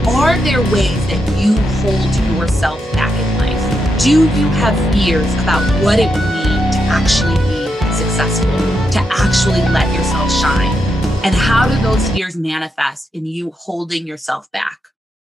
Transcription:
<<
  \new Staff \with { instrumentName = "Lead electric guitar" } { \time 4/4 \key b \minor \tempo 4 = 98 r1 | r1 | r4 b'16 d''16 e''16 fis''4. e''16 d''16 b'16~ | b'8 a'2 r8 b'8 e''16 fis''16 |
a''8 b''4 r2 r8 | }
  \new Staff \with { instrumentName = "Harmonium" } { \time 4/4 \key b \minor <b fis' cis''>2~ <b fis' cis''>8 <c g d'>4 <b fis' cis''>8~ | <b fis' cis''>1 | <b fis' cis''>2~ <b fis' cis''>8 <c g d'>4 <b fis' cis''>8~ | <b fis' cis''>8. <a e' b'>4 <b fis' cis''>2~ <b fis' cis''>16~ |
<b fis' cis''>2~ <b fis' cis''>8 <c g d'>4 <b fis' cis''>8 | }
  \new Staff \with { instrumentName = "Distorted electric guitar" } { \clef bass \time 4/4 \key b \minor <b,, fis, b,>4~ <b,, fis, b,>16 <fis, cis>16 <b,, fis,>16 <b,, fis,>8 r16 <c, g, c>4 <d, a,>16 <b,, fis,>16~ | <b,, fis,>16 r8 <a, e a>8. <c, g, c>8 <b,, fis,>16 <d, a,>16 <a, e a>8 <g, d g>8 <a, e a>8 | <b,, fis, b,>4~ <b,, fis, b,>16 <fis, cis>16 <b,, fis,>16 <b,, fis,>8 r16 <c, g, c>4 <d, a,>16 <b,, fis,>16~ | <b,, fis,>16 r8 <a, e a>4 <fis, cis fis>8 <b,, fis,>8 r16 <b,, fis, b,>4 |
<b,, fis, b,>4~ <b,, fis, b,>16 <fis, cis>16 <b,, fis,>16 <b,, fis,>8 r16 <c, g, c>4 <d, a,>16 <b,, fis,>16 | }
  \new Staff \with { instrumentName = "Distorted electric guitar" } { \clef bass \time 4/4 \key b \minor <b,, fis, b,>4~ <b,, fis, b,>16 <fis, cis>16 <b,, fis,>16 <b,, fis,>8 r16 <c, g, c>4 <d, a,>16 <b,, fis,>16~ | <b,, fis,>16 r8 <a, e a>8. <c, g, c>8 <b,, fis,>16 <d, a,>16 <a, e a>8 <g, d g>8 <a, e a>8 | <b,, fis, b,>4~ <b,, fis, b,>16 <fis, cis>16 <b,, fis,>16 <b,, fis,>8 r16 <c, g, c>4 <d, a,>16 <b,, fis,>16~ | <b,, fis,>16 r8 <a, e a>4 <fis, cis fis>8 <b,, fis,>8 r16 <b,, fis, b,>4 |
<b,, fis, b,>4~ <b,, fis, b,>16 <fis, cis>16 <b,, fis,>16 <b,, fis,>8 r16 <c, g, c>4 <d, a,>16 <b,, fis,>16 | }
  \new Staff \with { instrumentName = "Picked electric bass" } { \clef bass \time 4/4 \key b \minor b,,,4~ b,,,16 fis,,16 b,,,16 b,,,8 r16 c,,4 d,,16 b,,,16~ | b,,,16 r8 a,,8. c,,8 b,,,16 d,,16 a,,8 g,,8 a,,8 | b,,,4~ b,,,16 fis,,16 b,,,16 b,,,8 r16 c,,4 d,,16 b,,,16~ | b,,,16 r8 a,,4 fis,,8 b,,,8 r16 b,,,4 |
b,,,4~ b,,,16 fis,,16 b,,,16 b,,,8 r16 c,,4 d,,16 b,,,16 | }
  \new DrumStaff \with { instrumentName = "Drums" } \drummode { \time 4/4 <cymc bd>8 cymc8 cymc16 bd16 cymc8 <cymc sn>8 <cymc bd>8 cymc8 <cymc bd>8 | <cymc bd>8 cymc16 <bd sn>16 cymc8 <cymc bd>8 <cymc sn>16 bd16 cymc8 sn16 tommh16 toml16 tomfh16 | <cymc bd>8 cymc8 cymc16 bd16 cymc8 <cymc sn>8 <cymc bd>8 cymc8 <cymc bd>8 | <cymc bd>8 cymc16 <bd sn>16 cymc8 cymc16 bd16 <cymc sn>8 cymc8 <cymc bd>8 cymc8 |
<cymc bd>8 cymc8 cymc16 bd16 cymc8 <cymc sn>8 <cymc bd>8 cymc8 <cymc bd>8 | }
>>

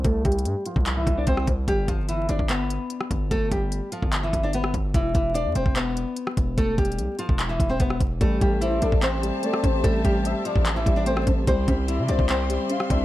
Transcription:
<<
  \new Staff \with { instrumentName = "String section" } { \time 4/4 \key a \minor \tempo 4 = 147 r1 | r1 | r1 | r1 |
r1 | <g' c'' e'' a''>1~ | <g' c'' e'' a''>1 | <g' d'' e'' c'''>1 | }
  \new Staff \with { instrumentName = "Soft synth lead" } { \time 4/4 \key a \minor r1 | r1 | r1 | r1 |
r1 | r4 c''8 a'8 r4 d''8 c''8 | r4 e''8 d''8 r2 | r4 e''8 c''8 r4 f''8 e''8 | }
  \new Staff \with { instrumentName = "Nylon-string guitar" } { \time 4/4 \key a \minor <a a'>8 <g g'>4 <f f'>8. <e e'>8 <d' d''>16 <c' c''>8 r8 | <g g'>8 <f f'>8 <e e'>8 <d' d''>8 <b b'>2 | <a a'>8 <g g'>4 <f f'>8. <e e'>8 <d' d''>16 <b b'>8 r8 | <e e'>8 <e e'>8 <d' d''>8 <c' c''>8 <b b'>2 |
<a a'>8 <g g'>4 <f f'>8. <e e'>8 <c' c''>16 <b b'>8 r8 | <a a'>8 <g g'>8 <e e'>8 <d' d''>8 <c' c''>2 | <a a'>8 <g g'>4 <f f'>8. <e e'>8 <d' d''>16 <c' c''>8 r8 | <c' c''>8 <g g'>8 <e e'>8 <d' d''>8 <c' c''>2 | }
  \new Staff \with { instrumentName = "Grand piano" } { \time 4/4 \key a \minor r1 | r1 | r1 | r1 |
r1 | g8 a2 g8 a8 c'8 | g8 a2 g8 a8 c'8 | g8 c'2 g8 c'8 d'8 | }
  \new Staff \with { instrumentName = "808-style bass" } { \clef bass \time 4/4 \key a \minor c,8 c,8 g,16 r8 c,8. c,8 c,8 c,8 | g,,8 g,,4 g,,16 g,,4 r8. g,,8 | g,,8 g,,8. r8 g,,8. g,,4 g,,8 | e,,8 e,,8. e,16 e,,16 e,,4 r8. e,,8 |
e,,8 e,,8 b,,16 r8 e,,8. e,,8 e,,8 e,,8 | a,,8 a,,4 a,,16 a,,4 r8. a,,8 | a,,8 a,,8. r8 a,,8. a,,4 a,,8 | c,8 c,8. c16 c,16 c,4 r8. c,8 | }
  \new DrumStaff \with { instrumentName = "Drums" } \drummode { \time 4/4 \tuplet 3/2 { <hh bd>16 r16 r16 <hh bd>16 hh16 hh16 } hh8 hh16 bd16 <hc hh>8 <hh bd>8 <hh bd>16 ss16 <hh bd>8 | <hh bd>8 <hh bd>8 hh8 hh16 bd16 <hc hh>8 hh8 hh16 ss16 <hh bd>8 | <hh bd>8 <hh bd>8 hh8 hh16 bd16 <hc hh>8 <hh bd>8 hh16 ss16 <hh bd>8 | <hh bd>8 <hh bd>8 hh8 hh16 bd16 <hc hh>8 hh8 hh16 ss16 <hh bd>8 |
\tuplet 3/2 { <hh bd>16 r16 r16 <hh bd>16 hh16 hh16 } hh8 hh16 bd16 <hc hh>8 <hh bd>8 <hh bd>16 ss16 <hh bd>8 | <hh bd>8 <hh bd>8 hh8 hh16 bd16 <hc hh>8 hh8 hh16 ss16 <hh bd>8 | <hh bd>8 <hh bd>8 hh8 hh16 bd16 <hc hh>8 <hh bd>8 hh16 ss16 <hh bd>8 | <hh bd>8 <hh bd>8 hh8 hh16 bd16 <hc hh>8 hh8 hh16 ss16 <hh bd>8 | }
>>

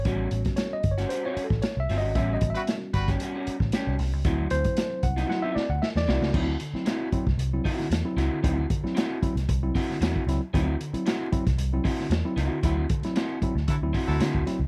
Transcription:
<<
  \new Staff \with { instrumentName = "Horn section" } { \time 4/4 \key d \major \tempo 4 = 114 r1 | r8. <g fis' b'>16 r8 <g fis' b'>8 r2 | r1 | r1 |
r1 | r1 | r2 <fis e' a'>16 r8 <fis e' a'>8 r8. | }
  \new Staff \with { instrumentName = "Clean electric guitar" } { \time 4/4 \key d \major <g cis' fis'>8 r4 r16 <g cis' fis'>16 <g cis' fis'>16 <g cis' fis'>8 r8. <g cis' fis'>8 | <g cis' fis'>8 r4 r16 <g cis' g'>16 <g cis' fis'>16 <g cis' fis'>8 r16 <g cis' g'>8 r8 | <c' e' fis'>8 r4 r16 <c' e' fis'>16 <c' e' fis'>16 <c' e' fis'>8 r8. <c' e' fis'>8 | <c' e' fis'>8 r8 <c' e' fis'>8 r4 <c' e' fis'>8 r8 <c' e' fis'>8 |
<c' e' fis'>8 r8 <c' e' fis'>8 r4 <c' e' fis'>8 <c' e' fis'>8 r8 | <c' e' fis'>8 r8 <c' e' fis'>8 r4 <c' e' fis'>8 r8 <c' e' fis'>8 | <c' e' fis'>8 r8 <c' e' fis'>8 r4 <c' e' fis'>8 <c' e' fis'>8 r8 | }
  \new Staff \with { instrumentName = "Tine electric piano" } { \time 4/4 \key d \major cis''8. r16 \tuplet 3/2 { cis''8 dis''8 cis''8 c''8 cis''8 a'8 cis''8 e''8 dis''8 } | \tuplet 3/2 { e''8 dis''8 e''8~ } e''16 r2 r8. | r8 c''4 fis''8 fis''16 e''16 d''16 fis''16 e''16 d''8. | <fis c' e'>16 r8 <fis c' e'>16 r8 <fis c' e'>16 r8 <fis c' e'>16 r8. <fis c' e'>16 r8 |
<fis c' e'>16 r8 <fis c' e'>16 r8 <fis c' e'>16 r8 <fis c' e'>16 r4 <fis c' e'>16 r16 | <fis c' e'>16 r8 <fis c' e'>16 r8 <fis c' e'>16 r8 <fis c' e'>16 r8. <fis c' e'>16 r8 | <fis c' e'>16 r8 <fis c' e'>16 r8 <fis c' e'>16 r8 <fis c' e'>16 r4 <fis c' e'>16 r16 | }
  \new Staff \with { instrumentName = "Tine electric piano" } { \clef bass \time 4/4 \key d \major <g b cis' fis'>4. r2 r8 | <g b cis' fis'>1 | <fis c' e'>2 <fis c' e'>8 r4. | r8 d16 r2 d16 r8. d16 |
r8 d16 r2 d16 r4 | r8 d16 r2 d16 r8. d16 | r8 d16 r2 d16 r4 | }
  \new Staff \with { instrumentName = "Picked electric bass" } { \clef bass \time 4/4 \key d \major a,,8 a,,16 r8. g,,8 r8. a,,16 r16 c,16 g,,16 gis,,16 | a,,8 a,,16 r8. g,,8 r8. a,,16 r16 c,16 c,16 cis,16 | d,8 d,16 r8. c,8 r8. d,16 r16 e,16 c,16 cis,16 | d,8 r4 r16 c,16 c,8 r8 e,16 r16 cis,16 r16 |
d,8 r4 r16 c,16 c,8 r8 e,16 r16 cis,16 r16 | d,8 r4 r16 c,16 c,8 r8 e,16 r16 cis,16 r16 | d,8 r4 r16 d,16 d16 d,16 r16 d,16 d16 d,16 r16 cis,16 | }
  \new DrumStaff \with { instrumentName = "Drums" } \drummode { \time 4/4 <hh bd>8 hh16 <hh bd sn>16 <hh sn>8 <hh bd>16 <hh sn>16 hh8 hh16 <bd sn>16 <hh sn>8 <hho sn>8 | <hh bd>8 <hh bd>16 hh16 <hh sn>8 <hh bd>16 <hh bd sn>16 hh8 hh16 <bd sn>16 <hh sn>8 <hho sn>8 | <hh bd>8 hh16 <hh bd>16 <hh sn>8 <hh bd>16 <hh sn>16 sn8 sn8 sn16 sn16 sn16 sn16 | <cymc bd>8 hh16 sn16 <hh sn>8 <hh bd>16 <bd sn>16 hh8 <hho bd>16 sn16 <hh sn>8 <hh sn>8 |
<hh bd>8 <hh bd>16 sn16 <hh sn>8 <hh bd>16 <hh sn>16 <hh bd>8 <hho bd>16 sn16 <hh sn>16 bd16 <hh sn>8 | <hh bd>8 hh16 hh16 <hh sn>8 <hh bd>16 <hh bd sn>16 hh8 <hho bd>16 sn16 <hh sn>8 <hh sn>8 | <hh bd>8 <hh bd>16 <hh sn>16 <hh sn>8 <hh bd>16 sn16 <hh bd>8 <hho bd>16 sn16 <hh sn>16 bd16 <hh sn>8 | }
>>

